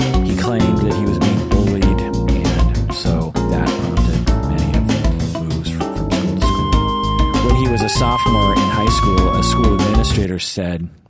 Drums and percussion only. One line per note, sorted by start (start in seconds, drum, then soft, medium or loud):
0.00 snare loud
0.14 kick medium
0.14 closed hi-hat soft
0.29 open hi-hat medium
0.29 low conga medium
0.45 closed hi-hat soft
0.60 closed hi-hat medium
0.60 high conga medium
0.76 closed hi-hat soft
0.91 closed hi-hat medium
1.06 closed hi-hat soft
1.21 snare loud
1.21 closed hi-hat medium
1.37 snare soft
1.37 closed hi-hat soft
1.37 high conga medium
1.52 kick medium
1.52 open hi-hat medium
1.52 low conga medium
1.67 closed hi-hat soft
1.67 high conga medium
1.82 kick loud
1.82 closed hi-hat medium
1.82 low conga medium
1.98 closed hi-hat soft
2.14 closed hi-hat medium
2.29 kick medium
2.29 snare soft
2.29 closed hi-hat soft
2.29 high conga medium
2.44 snare loud
2.44 closed hi-hat medium
2.59 kick medium
2.59 closed hi-hat soft
2.75 closed hi-hat medium
2.75 low conga medium
2.91 snare soft
2.91 closed hi-hat soft
3.05 closed hi-hat medium
3.05 high conga medium
3.21 closed hi-hat soft
3.36 closed hi-hat medium
3.52 closed hi-hat soft
3.66 snare loud
3.66 closed hi-hat medium
3.82 snare soft
3.82 closed hi-hat soft
3.82 high conga medium
3.97 kick medium
3.97 open hi-hat medium
3.97 low conga medium
4.13 snare soft
4.13 closed hi-hat soft
4.13 high conga medium
4.27 kick loud
4.27 closed hi-hat medium
4.27 low conga medium
4.43 closed hi-hat soft
4.58 snare soft
4.58 closed hi-hat medium
4.58 low conga medium
4.74 kick medium
4.74 closed hi-hat soft
4.74 high conga medium
4.89 snare loud
4.89 closed hi-hat medium
5.04 kick medium
5.04 closed hi-hat soft
5.19 open hi-hat medium
5.19 high conga medium
5.19 low conga medium
5.35 closed hi-hat soft
5.50 closed hi-hat medium
5.50 high conga medium
5.66 closed hi-hat soft
5.81 closed hi-hat medium
5.96 closed hi-hat soft
6.11 snare medium
6.11 closed hi-hat medium
6.27 closed hi-hat soft
6.42 kick medium
6.42 open hi-hat medium
6.42 low conga medium
6.57 closed hi-hat soft
6.57 high conga medium
6.72 kick loud
6.72 closed hi-hat medium
6.72 low conga medium
6.88 closed hi-hat soft
7.03 closed hi-hat medium
7.19 kick medium
7.19 closed hi-hat soft
7.19 high conga medium
7.34 snare loud
7.34 closed hi-hat medium
7.49 kick medium
7.49 closed hi-hat soft
7.65 closed hi-hat medium
7.65 low conga medium
7.80 closed hi-hat soft
7.95 closed hi-hat medium
7.95 high conga medium
8.11 closed hi-hat soft
8.26 closed hi-hat medium
8.42 closed hi-hat soft
8.56 snare loud
8.56 closed hi-hat medium
8.72 snare soft
8.72 closed hi-hat soft
8.72 high conga medium
8.87 kick medium
8.87 open hi-hat medium
8.87 low conga medium
9.03 snare soft
9.03 closed hi-hat soft
9.03 high conga medium
9.18 kick loud
9.18 closed hi-hat medium
9.18 low conga medium
9.33 closed hi-hat soft
9.48 closed hi-hat medium
9.64 kick medium
9.64 closed hi-hat soft
9.64 high conga medium
9.79 snare loud
9.79 closed hi-hat medium
9.95 kick medium
9.95 closed hi-hat soft
10.09 open hi-hat medium
10.09 low conga medium